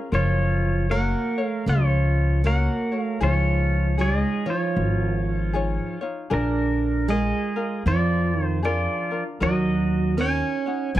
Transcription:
Already playing: C#4 F4 A#4
0.12 F#1 F3 F4 A#4 C#5
0.89 A#3 F#4 A#4 C#5 F#5
1.38 A3 C#5
1.46 F5
1.66 C#2 F3 F4 C#5
2.44 A#3 F#4 A#4 C#5 F#5
2.92 A3 F#4 C#5
3.01 F5
3.20 C#2 F3 D#4 F4 G#4 C#5
3.98 G3 D#4 F4 G#4 C#5 D5
4.02 G#4
4.16 G#3
4.20 D#5
4.46 F3 D#4 F4 C#5
4.50 F4 C#5
4.76 G#1
5.53 D#4 F4 G#4 C#5
6.01 D#4 F4 C#5
6.30 A#1 D3 D4 F4 G#4 A#4
6.35 D4
7.08 G#3 F4 G#4 A#4 D#5
7.56 F4 A#4
7.86 F2 F3 F4 D5
8.40 D#3
8.45 C5
8.63 F3 D4 F4 G#4 A#4 D5
9.11 D4 F4 A#4
9.40 D#2 F#3 D#4 F#4 A#4 C#5 D#5
10.17 C#4 D#4 F#4 A#4 C#5 G#5
10.21 C#5
10.66 D#4 F#4 C#5
10.95 A#1 A#3

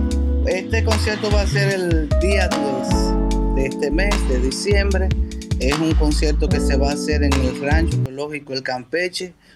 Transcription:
Already playing: G#3 B3 C#4 E4 B4
0.11 C#2, closed hi-hat
0.51 closed hi-hat
0.71 E2
0.91 clap, closed hi-hat
1.31 C#2, kick, closed hi-hat
1.51 C#3
1.71 closed hi-hat
1.91 kick
2.11 C#2 D#5, kick, closed hi-hat
2.21 closed hi-hat
2.31 E5, closed hi-hat
2.41 closed hi-hat
2.50 G#3 B3 C#4 E4 C#5 G#5, clap, closed hi-hat
2.88 F#1 F#3 A3 C#4 A5, kick, closed hi-hat
2.93 E4 A4
3.31 closed hi-hat
3.71 closed hi-hat
3.91 F#1
4.11 A1, clap, closed hi-hat
4.51 closed hi-hat
4.71 C#2, kick
4.91 closed hi-hat
5.11 kick
5.31 B1, closed hi-hat
5.42 closed hi-hat
5.51 B1, kick, closed hi-hat
5.62 closed hi-hat
5.71 clap, closed hi-hat
5.91 A1, kick
6.11 A1, closed hi-hat
6.48 B1 F#3 B3, kick, closed hi-hat
6.53 D4 A4
6.91 closed hi-hat
7.12 D2
7.32 clap, closed hi-hat
7.71 D2, kick, closed hi-hat
7.91 B2, closed hi-hat

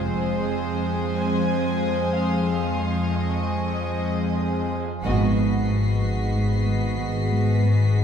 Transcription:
Already playing: F1 F2 G#3 C4 G#4 C5 G#5 C6 D#6
1.18 G#5
2.13 F5
2.47 F5
3.00 C#6
3.13 D#5
5.03 G#1 G#2 B3 F#4 G#4 B4 D#5 F#5 B6 C7
5.36 G#3
5.68 G#2
6.01 G#2
6.33 G#2
6.67 G#3
6.98 G#2
7.30 G#3
7.63 G#2
7.95 G#3

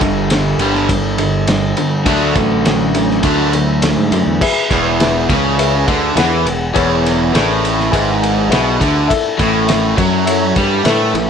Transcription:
Already playing: G2 D3 G3
0.00 G1 G2 D3, kick, ride
0.30 G2 D3, snare, ride
0.58 G1 G2 D3 G3, ride
0.75 snare
0.89 G2 D3, kick, ride
1.18 G2 D3, ride
1.47 G2 D3, snare, ride
1.77 G2 D3, ride
2.06 D2 D3 F#3 A3 D4, kick, ride
2.36 A1 D3 F#3 A3, kick, ride
2.65 D3 F#3 A3, snare, ride
2.95 D3 F#3 A3, ride
3.10 snare
3.23 D2 D3 F#3 A3 D4, kick, ride
3.53 D3 F#3 A3, ride
3.82 D3 F#3 A3, snare, ride
3.97 G#2
4.11 F#2 D3 F#3 A3, ride
4.27 E2
4.41 G#4 B4 E5, kick, crash
4.71 E1 E2, kick, snare, ride
5.00 G#4 B4 E5, snare, ride
5.29 C#2 C#3, kick, ride
5.57 G#4 B4 E5, ride
5.87 D2 D3, kick, ride
6.16 E2 E3 G#4 B4 F#5, snare, ride
6.45 E1 E2, ride
6.74 E1 E2 G#4 B4 C#5, kick, ride
7.06 snare, ride
7.32 A1 A2 G#4 B4 D5, snare, ride
7.63 B5, ride
7.80 snare
7.91 G#1 G#2 G#4 B4 E5 G#5, kick, ride
8.22 G#5, ride
8.49 B1 B2 G#4 B4 E5 F#5, snare, ride
8.80 D2 D3 E5, kick, ride
9.08 E4 A4 E5, kick, ride
9.38 A1 A2, kick, snare, ride
9.66 E4 A4 E5, snare, ride
9.97 F#2 F#3, kick, ride
10.25 E4 A4 C#5, ride
10.56 G2 G3, kick, ride
10.83 A2 A3 E4 A4 B4, snare, ride
11.14 A1 A2, ride

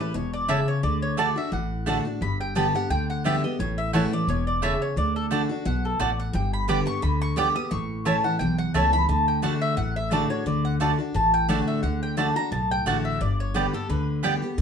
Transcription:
Already playing: A2
0.00 C#4 E4 B4
0.14 E1 B2 C#5
0.34 D5
0.48 C#3 A3 E4 C#5 E5 A5
0.68 C#5
0.83 D2 D3 D5
1.02 C#5
1.17 D3 A3 D4 F#4 D5 A5
1.36 D4 F#4 E5
1.52 A1 A2 F#5
1.86 D3 A3 D4 F#4 D5 A5
2.05 D4 F#4
2.21 G1 G2 B5
2.41 G5
2.55 D3 G3 B3 G4 D5 G5 A5
2.75 B3 G4 F#5
2.90 D2 D3 G5
3.10 F#5
3.24 D3 G3 B3 G4 D5 E5 G5
3.44 B3 G4 D#5
3.59 A1 A2 C#5
3.78 E5
3.93 E3 A3 C#4 E4 C#5 F#5 A5
4.12 C#4 E4 D5
4.27 E1 B2 C#5
4.47 D5
4.62 C#3 A3 E4 C#5 E5 A5
4.82 C#5
4.96 D2 D3 D5
5.16 A4
5.31 D3 A3 D4 F#4 D5 A5
5.49 D4 F#4
5.65 B1 B2 F#5
5.85 A4
5.99 A1 A2 A3 F#4 D5 A5
6.20 F#5
6.33 G1 G2 G5
6.53 B5
6.68 D3 G3 B3 G4 D5 G5 D6
6.86 B3 G4 C#6
7.02 D2 D3 B5
7.22 C#6
7.36 D3 G3 B3 G4 D5 G5 D6
7.56 B3 G4 D#6
7.71 A1 A2 C#6
8.05 E3 A3 C#4 E4 C#5 A5
8.24 C#4 E4 F#5
8.39 B1 E2 G5
8.58 F#5
8.74 C#2 E3 A3 C#4 E4 C#5 A5
8.93 C#4 E4 B5
9.08 D2 D3 A5
9.28 G5
9.42 D3 A3 D4 F#4 D5 F#5 A5
9.62 E5
9.77 A1 A2 F#5
9.96 E5
10.11 D3 A3 D4 F#4 D5 A5
10.30 D4 F#4 C#5
10.46 D2 D3 D5
10.65 F#5
10.80 D3 A3 D4 F#4 D5 A5
10.98 D4 F#4
11.14 A1 A2 A5
11.34 G5
11.48 D3 A3 D4 F#4 D5 F#5 A5
11.68 E5
11.83 D2 D3 F#5
12.03 G5
12.17 D3 A3 D4 F#4 D5 A5
12.36 D4 F#4 A#5
12.51 B1 A2 A5
12.71 G5
12.86 A1 D3 A3 D4 F#4 D5 F#5 A5
13.05 E5
13.21 G1 G2 D5
13.40 C#5
13.54 D3 G3 B3 G4 B4 D5 G5
13.73 B3 G4 A4
13.89 D2 D3 B4
14.23 D3 G3 B3 G4 D5 G5
14.42 B3 G4
14.58 D2 D3

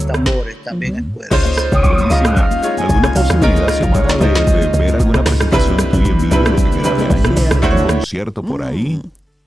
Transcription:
Already playing: D2 D3 F#3 A3 C#4 D4 E4 F#4 A4 C#5
0.00 low conga, shaker
0.14 cross-stick, shaker
0.26 kick, snare
1.30 C#2 G#3 C#4 D#4 F4 C5, kick, crash, shaker
1.46 high conga, shaker
1.58 cross-stick, shaker
1.72 C#2 C#5, kick, shaker
1.84 kick, low conga, shaker
1.98 high conga, shaker
2.09 C#2 G#3 C#4 D#4 F4 D#5 F5, low conga, shaker
2.25 cross-stick, shaker
2.37 F5, kick, low conga, shaker
2.51 high conga, shaker
2.62 G#3 C#4 D#4 F4 C#5, shaker
2.77 G#5, high conga, shaker
2.89 C2, kick, shaker
3.04 cross-stick, high conga, shaker
3.16 C2 F5, open hi-hat, shaker
3.30 D#2, cross-stick, shaker
3.41 C#2 G#3 C#4 D#4 F4 A#4 D#5, kick, shaker
3.56 high conga, shaker
3.68 D#5, cross-stick, shaker
3.83 C2 F5, kick, shaker
3.95 C#5, kick, low conga, shaker
4.09 snare, high conga, shaker
4.20 C#2 G#3 C#4 D#4 F4 C5 D#5, low conga, shaker
4.35 snare, shaker
4.47 kick, low conga, shaker
4.62 high conga, shaker
4.73 C#2, shaker
4.88 high conga, shaker
5.00 kick, shaker
5.14 C2, cross-stick, high conga, shaker
5.26 C#2, cross-stick, snare, open hi-hat, shaker
5.40 cross-stick, shaker
5.51 C2 C3 G3 C4 D4 E4 B4, kick, shaker
5.67 high conga, shaker
5.79 cross-stick, shaker
5.93 C2, kick, shaker
6.05 kick, low conga, shaker
6.19 high conga, shaker
6.30 C2 G3 C4 D4 E4 B4, low conga, shaker
6.46 cross-stick, shaker
6.58 kick, low conga, shaker
6.72 high conga, shaker
6.83 G3 C4 D4 E4 B4, shaker
6.99 high conga, shaker
7.10 B1, kick, shaker
7.25 cross-stick, high conga, shaker
7.37 B1, open hi-hat, shaker
7.51 C2, cross-stick, shaker
7.62 D2 A3 D4 E4 F#4 C5 C#5, kick, shaker
7.71 C#5
7.77 high conga, shaker
7.89 cross-stick, high conga, shaker

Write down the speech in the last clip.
tambores, también es cuerdas. Buenísimo. ¿Alguna posibilidad, Xiomara, de, de, ver alguna presentación tuya en vivo en lo que queda de año? Un concierto por ahí.